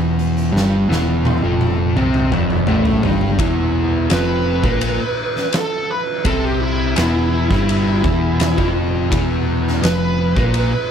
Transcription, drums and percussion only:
0, 0, Header, 1, 2, 480
1, 0, Start_track
1, 0, Tempo, 715137
1, 363, Time_signature, 4, 2, 24, 8
1, 7321, End_track
2, 0, Start_track
2, 0, Title_t, "Drums"
2, 128, Note_on_c, 9, 42, 79
2, 195, Note_off_c, 9, 42, 0
2, 248, Note_on_c, 9, 42, 47
2, 315, Note_off_c, 9, 42, 0
2, 380, Note_on_c, 9, 38, 69
2, 447, Note_off_c, 9, 38, 0
2, 617, Note_on_c, 9, 38, 76
2, 684, Note_off_c, 9, 38, 0
2, 840, Note_on_c, 9, 48, 88
2, 907, Note_off_c, 9, 48, 0
2, 1080, Note_on_c, 9, 48, 90
2, 1148, Note_off_c, 9, 48, 0
2, 1320, Note_on_c, 9, 47, 90
2, 1388, Note_off_c, 9, 47, 0
2, 1438, Note_on_c, 9, 47, 83
2, 1505, Note_off_c, 9, 47, 0
2, 1557, Note_on_c, 9, 45, 109
2, 1625, Note_off_c, 9, 45, 0
2, 1680, Note_on_c, 9, 45, 86
2, 1747, Note_off_c, 9, 45, 0
2, 1792, Note_on_c, 9, 45, 112
2, 1859, Note_off_c, 9, 45, 0
2, 1915, Note_on_c, 9, 43, 93
2, 1982, Note_off_c, 9, 43, 0
2, 2036, Note_on_c, 9, 43, 111
2, 2103, Note_off_c, 9, 43, 0
2, 2156, Note_on_c, 9, 43, 87
2, 2223, Note_off_c, 9, 43, 0
2, 2274, Note_on_c, 9, 36, 113
2, 2278, Note_on_c, 9, 53, 77
2, 2341, Note_off_c, 9, 36, 0
2, 2345, Note_off_c, 9, 53, 0
2, 2751, Note_on_c, 9, 53, 81
2, 2762, Note_on_c, 9, 38, 119
2, 2818, Note_off_c, 9, 53, 0
2, 2829, Note_off_c, 9, 38, 0
2, 3112, Note_on_c, 9, 36, 113
2, 3179, Note_off_c, 9, 36, 0
2, 3230, Note_on_c, 9, 53, 94
2, 3297, Note_off_c, 9, 53, 0
2, 3598, Note_on_c, 9, 38, 32
2, 3665, Note_off_c, 9, 38, 0
2, 3709, Note_on_c, 9, 53, 88
2, 3719, Note_on_c, 9, 38, 118
2, 3776, Note_off_c, 9, 53, 0
2, 3786, Note_off_c, 9, 38, 0
2, 4194, Note_on_c, 9, 53, 83
2, 4195, Note_on_c, 9, 36, 112
2, 4261, Note_off_c, 9, 53, 0
2, 4262, Note_off_c, 9, 36, 0
2, 4673, Note_on_c, 9, 53, 89
2, 4684, Note_on_c, 9, 38, 119
2, 4740, Note_off_c, 9, 53, 0
2, 4751, Note_off_c, 9, 38, 0
2, 5038, Note_on_c, 9, 36, 105
2, 5048, Note_on_c, 9, 38, 35
2, 5105, Note_off_c, 9, 36, 0
2, 5115, Note_off_c, 9, 38, 0
2, 5161, Note_on_c, 9, 53, 79
2, 5228, Note_off_c, 9, 53, 0
2, 5397, Note_on_c, 9, 36, 115
2, 5465, Note_off_c, 9, 36, 0
2, 5636, Note_on_c, 9, 53, 85
2, 5647, Note_on_c, 9, 38, 122
2, 5703, Note_off_c, 9, 53, 0
2, 5714, Note_off_c, 9, 38, 0
2, 5759, Note_on_c, 9, 36, 107
2, 5826, Note_off_c, 9, 36, 0
2, 6120, Note_on_c, 9, 36, 103
2, 6123, Note_on_c, 9, 53, 79
2, 6187, Note_off_c, 9, 36, 0
2, 6190, Note_off_c, 9, 53, 0
2, 6494, Note_on_c, 9, 38, 32
2, 6562, Note_off_c, 9, 38, 0
2, 6601, Note_on_c, 9, 53, 86
2, 6611, Note_on_c, 9, 38, 120
2, 6668, Note_off_c, 9, 53, 0
2, 6678, Note_off_c, 9, 38, 0
2, 6957, Note_on_c, 9, 36, 111
2, 7024, Note_off_c, 9, 36, 0
2, 7074, Note_on_c, 9, 53, 84
2, 7141, Note_off_c, 9, 53, 0
2, 7321, End_track
0, 0, End_of_file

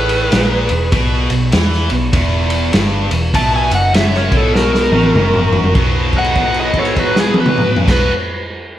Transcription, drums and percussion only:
0, 0, Header, 1, 2, 480
1, 0, Start_track
1, 0, Tempo, 604230
1, 736, Time_signature, 4, 2, 24, 8
1, 6975, End_track
2, 0, Start_track
2, 0, Title_t, "Drums"
2, 73, Note_on_c, 9, 51, 64
2, 152, Note_off_c, 9, 51, 0
2, 252, Note_on_c, 9, 51, 76
2, 260, Note_on_c, 9, 38, 101
2, 332, Note_off_c, 9, 51, 0
2, 340, Note_off_c, 9, 38, 0
2, 547, Note_on_c, 9, 51, 66
2, 626, Note_off_c, 9, 51, 0
2, 731, Note_on_c, 9, 51, 81
2, 733, Note_on_c, 9, 36, 99
2, 810, Note_off_c, 9, 51, 0
2, 813, Note_off_c, 9, 36, 0
2, 1032, Note_on_c, 9, 51, 66
2, 1111, Note_off_c, 9, 51, 0
2, 1210, Note_on_c, 9, 51, 81
2, 1217, Note_on_c, 9, 38, 98
2, 1289, Note_off_c, 9, 51, 0
2, 1297, Note_off_c, 9, 38, 0
2, 1370, Note_on_c, 9, 38, 30
2, 1450, Note_off_c, 9, 38, 0
2, 1507, Note_on_c, 9, 51, 63
2, 1587, Note_off_c, 9, 51, 0
2, 1692, Note_on_c, 9, 51, 94
2, 1693, Note_on_c, 9, 36, 107
2, 1772, Note_off_c, 9, 36, 0
2, 1772, Note_off_c, 9, 51, 0
2, 1987, Note_on_c, 9, 51, 77
2, 2066, Note_off_c, 9, 51, 0
2, 2168, Note_on_c, 9, 51, 83
2, 2176, Note_on_c, 9, 38, 98
2, 2247, Note_off_c, 9, 51, 0
2, 2255, Note_off_c, 9, 38, 0
2, 2471, Note_on_c, 9, 51, 76
2, 2551, Note_off_c, 9, 51, 0
2, 2652, Note_on_c, 9, 36, 100
2, 2656, Note_on_c, 9, 51, 93
2, 2731, Note_off_c, 9, 36, 0
2, 2736, Note_off_c, 9, 51, 0
2, 2950, Note_on_c, 9, 51, 75
2, 3029, Note_off_c, 9, 51, 0
2, 3133, Note_on_c, 9, 51, 83
2, 3141, Note_on_c, 9, 38, 108
2, 3212, Note_off_c, 9, 51, 0
2, 3220, Note_off_c, 9, 38, 0
2, 3290, Note_on_c, 9, 38, 29
2, 3369, Note_off_c, 9, 38, 0
2, 3429, Note_on_c, 9, 36, 89
2, 3430, Note_on_c, 9, 51, 67
2, 3509, Note_off_c, 9, 36, 0
2, 3509, Note_off_c, 9, 51, 0
2, 3617, Note_on_c, 9, 38, 62
2, 3696, Note_off_c, 9, 38, 0
2, 3768, Note_on_c, 9, 38, 50
2, 3848, Note_off_c, 9, 38, 0
2, 3909, Note_on_c, 9, 48, 73
2, 3989, Note_off_c, 9, 48, 0
2, 4000, Note_on_c, 9, 48, 63
2, 4079, Note_off_c, 9, 48, 0
2, 4093, Note_on_c, 9, 47, 75
2, 4172, Note_off_c, 9, 47, 0
2, 4241, Note_on_c, 9, 45, 70
2, 4321, Note_off_c, 9, 45, 0
2, 4390, Note_on_c, 9, 43, 86
2, 4469, Note_off_c, 9, 43, 0
2, 4479, Note_on_c, 9, 43, 85
2, 4559, Note_off_c, 9, 43, 0
2, 4567, Note_on_c, 9, 49, 78
2, 4570, Note_on_c, 9, 36, 99
2, 4646, Note_off_c, 9, 49, 0
2, 4650, Note_off_c, 9, 36, 0
2, 4869, Note_on_c, 9, 36, 59
2, 4869, Note_on_c, 9, 49, 42
2, 4948, Note_off_c, 9, 49, 0
2, 4949, Note_off_c, 9, 36, 0
2, 4961, Note_on_c, 9, 57, 47
2, 5040, Note_off_c, 9, 57, 0
2, 5047, Note_on_c, 9, 49, 43
2, 5051, Note_on_c, 9, 36, 61
2, 5127, Note_off_c, 9, 49, 0
2, 5130, Note_off_c, 9, 36, 0
2, 5198, Note_on_c, 9, 57, 47
2, 5277, Note_off_c, 9, 57, 0
2, 5351, Note_on_c, 9, 36, 59
2, 5351, Note_on_c, 9, 49, 47
2, 5431, Note_off_c, 9, 36, 0
2, 5431, Note_off_c, 9, 49, 0
2, 5442, Note_on_c, 9, 57, 51
2, 5521, Note_off_c, 9, 57, 0
2, 5532, Note_on_c, 9, 49, 52
2, 5534, Note_on_c, 9, 36, 67
2, 5611, Note_off_c, 9, 49, 0
2, 5613, Note_off_c, 9, 36, 0
2, 5690, Note_on_c, 9, 38, 83
2, 5769, Note_off_c, 9, 38, 0
2, 5832, Note_on_c, 9, 48, 87
2, 5911, Note_off_c, 9, 48, 0
2, 5925, Note_on_c, 9, 47, 91
2, 6005, Note_off_c, 9, 47, 0
2, 6018, Note_on_c, 9, 45, 86
2, 6098, Note_off_c, 9, 45, 0
2, 6168, Note_on_c, 9, 43, 94
2, 6247, Note_off_c, 9, 43, 0
2, 6258, Note_on_c, 9, 36, 98
2, 6261, Note_on_c, 9, 49, 100
2, 6269, Note_on_c, 9, 38, 97
2, 6337, Note_off_c, 9, 36, 0
2, 6341, Note_off_c, 9, 49, 0
2, 6349, Note_off_c, 9, 38, 0
2, 6975, End_track
0, 0, End_of_file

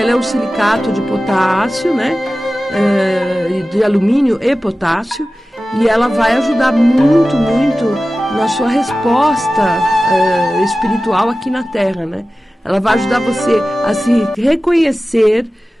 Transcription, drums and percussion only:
0, 0, Header, 1, 2, 480
1, 0, Start_track
1, 0, Tempo, 988468
1, 617, Time_signature, 4, 2, 24, 8
1, 1092, Tempo, 952381
1, 4932, Tempo, 1003344
1, 7075, End_track
2, 0, Start_track
2, 0, Title_t, "Drums"
2, 623, Note_on_c, 9, 76, 46
2, 672, Note_off_c, 9, 76, 0
2, 1100, Note_on_c, 9, 77, 36
2, 1150, Note_off_c, 9, 77, 0
2, 1581, Note_on_c, 9, 76, 47
2, 1631, Note_off_c, 9, 76, 0
2, 2534, Note_on_c, 9, 76, 55
2, 2584, Note_off_c, 9, 76, 0
2, 3015, Note_on_c, 9, 77, 39
2, 3065, Note_off_c, 9, 77, 0
2, 3489, Note_on_c, 9, 76, 48
2, 3540, Note_off_c, 9, 76, 0
2, 4448, Note_on_c, 9, 76, 52
2, 4499, Note_off_c, 9, 76, 0
2, 5406, Note_on_c, 9, 76, 49
2, 5454, Note_off_c, 9, 76, 0
2, 6381, Note_on_c, 9, 76, 64
2, 6429, Note_off_c, 9, 76, 0
2, 7075, End_track
0, 0, End_of_file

